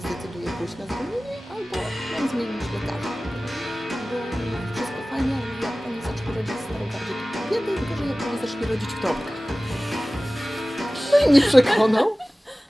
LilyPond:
<<
  \new Staff \with { instrumentName = "Transistor combo organ" } { \time 4/4 \key a \minor \tempo 4 = 140 r1 | \key d \dorian r8 c'8 d'8 e'8 c'8 d'8 e'8 f'8 | d'8 e'8 f'8 g'8 e'8 f'8 a'4 | r1 |
r8 c'8 d'8 e'8 c'8 d'8 e'8 e'8 | r8 c'8 d'8 e'8 c'8 d'8 e'8 f'8 | d'8 e'8 f'8 g'8 e'8 f'8 a'4 | }
  \new Staff \with { instrumentName = "Distorted electric guitar" } { \clef bass \time 4/4 \key a \minor <a, e>8 <a, e>8 <a, e>8 <a, e>8 <a, e>8 <a, e>8 <f, c f>8 <b, fis b>8 | \key d \dorian <d a d'>4. <d a d'>2 <f, c f>8~ | <f, c f>4 <f, c f>2~ <f, c f>8 r8 | <e, b, e>4. <e, b, e>2 <a, e a>8~ |
<a, e a>4 <a, e a>2~ <a, e a>8 r8 | <d a d'>4. <d a d'>2 <f, c f>8~ | <f, c f>4 <f, c f>2~ <f, c f>8 r8 | }
  \new DrumStaff \with { instrumentName = "Drums" } \drummode { \time 4/4 <hho bd sn>4 <hho bd sn>4 <hho bd sn>4 r4 | <cymc bd>4 <cymc sn>4 <cymc bd>8 bd8 <cymc sn>8 bd8 | cymc4 <cymc sn>4 <cymc bd>8 bd8 <cymc sn>4 | <cymc bd>4 <cymc sn>4 <cymc bd>8 bd8 <cymc sn>8 bd8 |
cymc4 <cymc sn>4 <cymc bd>8 bd8 <cymc sn>4 | <cymc bd>4 <cymc sn>4 <cymc bd>8 bd8 <cymc sn>8 bd8 | cymc4 <cymc sn>4 <cymc bd>8 bd8 <cymc sn>4 | }
>>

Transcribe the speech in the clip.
zdecyduję pójść na zwolnienie, albo mam zmienić lekarza bo mówi wszystko fajnie, ale mówi jak pani zacznie rodzić w Starogardzie to pół biedy, gorzej jak pani zacznie rodzić w trąbkach. No i mnie przekonał.